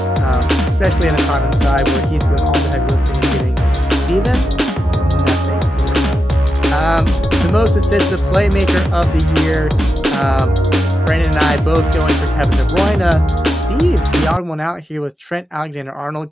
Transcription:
Already playing: F#2 D#4 A#4 F5
0.16 D#2, kick, closed hi-hat, tambourine
0.33 closed hi-hat, tambourine
0.42 tambourine
0.50 snare, closed hi-hat, tambourine
0.59 snare, tambourine
0.67 kick, closed hi-hat
0.84 D#2, kick, closed hi-hat, tambourine
1.01 closed hi-hat, tambourine
1.10 tambourine
1.18 snare, closed hi-hat, tambourine
1.35 A#1, closed hi-hat, tambourine
1.52 kick, closed hi-hat, tambourine
1.61 snare
1.69 closed hi-hat, tambourine
1.78 tambourine
1.87 D#2, snare, closed hi-hat, tambourine
1.95 snare, tambourine
2.04 kick, open hi-hat
2.21 D#2, kick, closed hi-hat, tambourine
2.38 closed hi-hat, tambourine
2.46 tambourine
2.55 snare, closed hi-hat, tambourine
2.72 A#1, closed hi-hat, tambourine
2.89 C#2 C#4 G#4 D#5, kick, closed hi-hat, tambourine
3.06 closed hi-hat, tambourine
3.14 tambourine
3.23 snare, closed hi-hat, tambourine
3.31 snare, tambourine
3.40 kick, closed hi-hat
3.57 C#2, kick, closed hi-hat, tambourine
3.74 closed hi-hat, tambourine
3.83 tambourine
3.91 snare, closed hi-hat, tambourine
4.08 G#1, closed hi-hat, tambourine
4.25 kick, closed hi-hat, tambourine
4.34 snare
4.42 closed hi-hat, tambourine
4.51 tambourine
4.59 snare, closed hi-hat, tambourine
4.68 snare, tambourine
4.76 F2, kick, open hi-hat
4.93 kick, closed hi-hat, tambourine
5.10 closed hi-hat, tambourine
5.19 tambourine
5.27 snare, closed hi-hat, tambourine
5.45 closed hi-hat, tambourine
5.62 C#2 C#5, kick, closed hi-hat, tambourine
5.79 closed hi-hat, tambourine
5.87 tambourine
5.96 snare, closed hi-hat, tambourine
6.04 snare, tambourine
6.13 kick, closed hi-hat
6.30 C#2, kick, closed hi-hat, tambourine
6.47 closed hi-hat, tambourine
6.55 tambourine
6.64 snare, closed hi-hat, tambourine
6.81 G#1, closed hi-hat, tambourine
6.98 kick, closed hi-hat, tambourine
7.06 snare
7.15 closed hi-hat, tambourine
7.23 kick, tambourine
7.32 F2, snare, closed hi-hat, tambourine
7.41 snare, tambourine
7.49 kick, open hi-hat
7.66 kick, closed hi-hat, tambourine
7.83 closed hi-hat, tambourine
7.92 tambourine
8.00 snare, closed hi-hat, tambourine
8.09 kick
8.17 C#2, closed hi-hat, tambourine
8.34 D#2 D#4 A#4 F5, kick, closed hi-hat, tambourine
8.51 closed hi-hat, tambourine
8.60 tambourine
8.68 snare, closed hi-hat, tambourine
8.77 snare, tambourine
8.85 kick, closed hi-hat
9.02 D#2, kick, closed hi-hat, tambourine
9.20 closed hi-hat, tambourine
9.28 tambourine
9.37 snare, closed hi-hat, tambourine
9.54 A#1, closed hi-hat, tambourine
9.71 kick, closed hi-hat, tambourine
9.79 snare
9.88 closed hi-hat, tambourine
9.96 tambourine
10.05 snare, closed hi-hat, tambourine
10.13 snare, tambourine
10.22 F#2, kick, open hi-hat
10.39 kick, closed hi-hat, tambourine
10.56 closed hi-hat, tambourine
10.64 tambourine
10.73 snare, closed hi-hat, tambourine
10.90 closed hi-hat, tambourine
11.07 D#2 G#4, kick, closed hi-hat, tambourine
11.24 closed hi-hat, tambourine
11.33 tambourine
11.41 snare, closed hi-hat, tambourine
11.50 snare, tambourine
11.58 kick, closed hi-hat
11.75 D#2, kick, closed hi-hat, tambourine
11.92 closed hi-hat, tambourine
12.01 tambourine
12.09 snare, closed hi-hat, tambourine
12.26 A#1, closed hi-hat, tambourine
12.43 kick, closed hi-hat, tambourine
12.52 snare
12.60 closed hi-hat, tambourine
12.69 tambourine
12.77 D#2, snare, closed hi-hat, tambourine
12.86 snare, tambourine
12.94 kick, open hi-hat
13.12 D#2, kick, closed hi-hat, tambourine
13.29 closed hi-hat, tambourine
13.37 tambourine
13.46 snare, closed hi-hat, tambourine
13.63 A#1, closed hi-hat, tambourine
13.80 C#2 C#4 D#5, kick, closed hi-hat, tambourine
13.97 closed hi-hat, tambourine
14.05 tambourine
14.14 snare, closed hi-hat, tambourine
14.22 snare, tambourine
14.31 kick, closed hi-hat

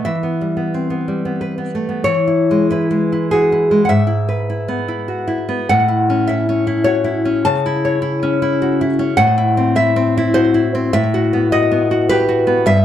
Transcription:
0.05 E3 E5
0.23 B3
0.41 G3
0.57 B3
0.74 C4
0.90 B3
1.08 G3
1.25 B3
1.41 B4
1.58 B3
1.75 A3
1.89 B3
2.04 E3 C#5
2.27 E4
2.51 G#3
2.71 E4 B4
2.91 G#3
3.12 E4
3.31 F#4 G#4
3.52 E4
3.71 G#3
3.85 F#5
3.89 G#2 E5
4.07 E4
4.29 B4
4.50 E4
4.68 B3
4.88 E4
5.08 F#4
5.28 E4
5.49 B3
5.69 A2 F#5
5.88 E4
6.10 C#4
6.27 E4 E5
6.49 C#4
6.67 E4
6.84 F#4 C#5
7.04 E4
7.25 C#4
7.45 C#3 A5
7.66 E4
7.85 C#5
8.02 E4
8.23 C#4
8.42 E4
8.62 F#4
8.81 E4
8.99 C#4
9.17 A2 F#5
9.38 E4
9.57 C4
9.76 E4 E5
9.96 C4
10.17 E4
10.34 F#4 C5
10.54 E4
10.75 C4
10.93 A2 E5
11.14 F#4
11.33 B3
11.52 F#4 D#5
11.71 B3
11.91 F#4
12.09 G4 B4
12.29 F#4
12.47 B3
12.66 G2 E5

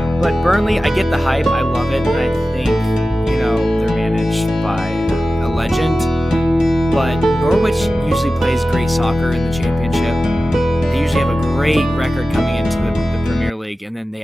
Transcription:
Already playing: E1 E2 E3 G#3 B3 E4
0.23 E2 E4 G#4
0.53 G#3
0.69 E1
0.84 E1 E4 B4
1.14 D4
1.44 E3 C#5
1.75 E4
2.05 D4 B4
2.35 E4
2.65 A1 A2 E4 A4
2.96 A3
3.10 A1
3.27 A1 E4
3.57 C#4
3.88 E3
4.18 E4
4.48 C#4
4.78 E4
5.08 E1 E2 E4
5.12 G#4
5.53 E1
5.69 E1 E4 F#4
6.00 B3
6.31 E3 E4
6.60 E4
6.92 B3 G#4
7.21 E4 A4
7.51 E1 E2 E4 B4
7.80 G#3
7.95 E1
8.10 E1 E4 C#5
8.42 B3 B4
8.73 E3
9.03 E4
9.32 B3
9.62 E1 E2
9.93 E2 E4 G#4
10.24 G#3
10.37 E1
10.52 E1 E4 B4
10.82 D4
11.12 E3 C#5
11.43 E4
11.73 D4 D5
12.04 E4
12.33 E1 E2 E4
12.38 E5
12.65 G#3
12.79 E1
12.95 E1 E4
13.26 B3

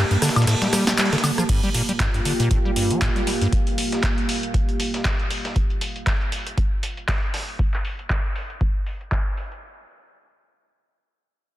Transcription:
Already playing: A#3 G4 A5
0.11 G2, closed hi-hat
0.22 D3, cross-stick, snare, closed hi-hat, open hi-hat, shaker
0.29 snare, closed hi-hat
0.36 A#2, snare, closed hi-hat, high woodblock, shaker
0.42 snare, closed hi-hat
0.47 A2, cross-stick, snare, closed hi-hat, ride, shaker
0.62 G3, snare, closed hi-hat
0.73 G3, cross-stick, snare, closed hi-hat, open hi-hat, shaker
0.87 G3, snare, closed hi-hat, shaker
0.98 G3, snare, clap, closed hi-hat, ride, shaker
1.05 snare, closed hi-hat
1.13 D3, cross-stick, snare, closed hi-hat
1.18 snare, closed hi-hat
1.24 D3, snare, open hi-hat, high woodblock, shaker
1.38 F3, cross-stick, closed hi-hat, shaker
1.49 G2 A#3 F4 G4 F5, kick, closed hi-hat, crash
1.63 G3 G5, closed hi-hat
1.74 A#2, closed hi-hat, open hi-hat
1.87 G3 A#4, closed hi-hat
2.00 G2, kick, snare, clap, closed hi-hat
2.14 G2, closed hi-hat
2.25 D3, closed hi-hat, open hi-hat
2.40 A#2, closed hi-hat
2.51 kick, closed hi-hat
2.65 G3
2.76 G2, closed hi-hat, open hi-hat
2.91 G3, closed hi-hat
3.02 A2, kick, snare, clap, closed hi-hat
3.16 G3, closed hi-hat
3.27 G3, snare, open hi-hat
3.41 G2, closed hi-hat
3.52 kick, closed hi-hat
3.67 closed hi-hat
3.78 closed hi-hat, open hi-hat
3.92 snare, closed hi-hat
4.03 kick, snare, clap, closed hi-hat
4.18 closed hi-hat
4.29 closed hi-hat, open hi-hat
4.43 closed hi-hat
4.54 kick, closed hi-hat
4.69 closed hi-hat
4.80 closed hi-hat, open hi-hat
4.94 snare, closed hi-hat
5.05 kick, snare, clap, closed hi-hat
5.19 closed hi-hat
5.31 closed hi-hat, open hi-hat
5.45 snare, closed hi-hat
5.56 kick, closed hi-hat
5.70 closed hi-hat
5.81 closed hi-hat, open hi-hat
5.96 closed hi-hat
6.07 kick, snare, clap, closed hi-hat
6.21 closed hi-hat
6.32 closed hi-hat, open hi-hat
6.47 closed hi-hat
6.58 kick, closed hi-hat
6.83 closed hi-hat, open hi-hat
6.97 closed hi-hat
7.08 kick, snare, clap, closed hi-hat
7.23 closed hi-hat
7.34 snare, open hi-hat
7.48 closed hi-hat
7.59 kick, closed hi-hat
7.74 clap, closed hi-hat
7.85 open hi-hat
7.99 closed hi-hat
8.10 kick, clap, closed hi-hat
8.24 closed hi-hat
8.36 open hi-hat
8.50 closed hi-hat
8.61 kick, closed hi-hat
8.86 open hi-hat
9.01 closed hi-hat
9.12 kick, clap, closed hi-hat
9.26 closed hi-hat
9.37 open hi-hat
9.52 closed hi-hat

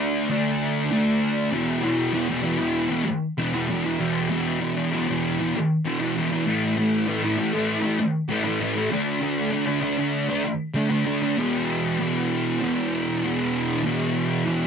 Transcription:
Already playing: D3 A3 D4
0.29 D3 A3 D4
0.91 D3 A3 D4
1.51 E2 B2 E3
1.82 E2 B2 E3
2.13 E2 B2 E3
2.29 B2 E3
2.42 E2 B2 E3
2.58 B2 E3
2.89 B2 E3
3.05 muted distorted electric guitar stroke
3.38 E2 B2 E3
3.53 B2 E3
3.68 E2 B2 E3
3.84 B2 E3
3.99 E2 B2 E3
4.30 E2 B2 E3
4.61 E2 B2 E3
4.76 B2 E3
4.92 E2 B2 E3
5.08 B2 E3
5.39 B2 E3
5.56 muted distorted electric guitar stroke
5.85 E2 B2 E3
6.00 B2 E3
6.16 E2 B2 E3
6.31 B2 E3
6.46 A2 E3 A3
6.76 A2 E3 A3
7.07 A2 E3 A3
7.23 E3 A3
7.37 A2 E3 A3
7.53 E3 A3
7.83 E3 A3
7.99 muted distorted electric guitar stroke
8.29 A2 E3 A3
8.44 E3 A3
8.60 A2 E3 A3
8.75 E3 A3
8.91 D3 A3 D4
9.20 D3 A3 D4
9.51 D3 A3 D4
9.66 A3 D4
9.81 D3 A3 D4
9.98 A3 D4
10.29 A3 D4
10.43 muted distorted electric guitar stroke
10.74 D3 A3 D4
10.90 A3 D4
11.05 D3 A3 D4
11.22 A3 D4
11.36 E2 B2 E3
11.99 E2 B2 E3
12.60 E2 B2 E3
13.23 E2 B2 E3
13.83 E2 B2 E3
14.46 E2 B2 E3

